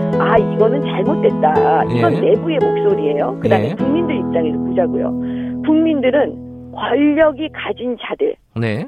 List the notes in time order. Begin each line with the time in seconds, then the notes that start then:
Already playing: E3 G#3
0.13 B3 B4
0.37 G#3
0.59 G#4
0.82 B3
1.05 G#3
1.30 B3
1.55 E3 A4
1.81 A3
2.08 C#4
2.35 A3
2.61 C#4 G#4
2.90 A3
3.19 C#4
3.53 A3
3.79 E2 B2 G#3 B3 E4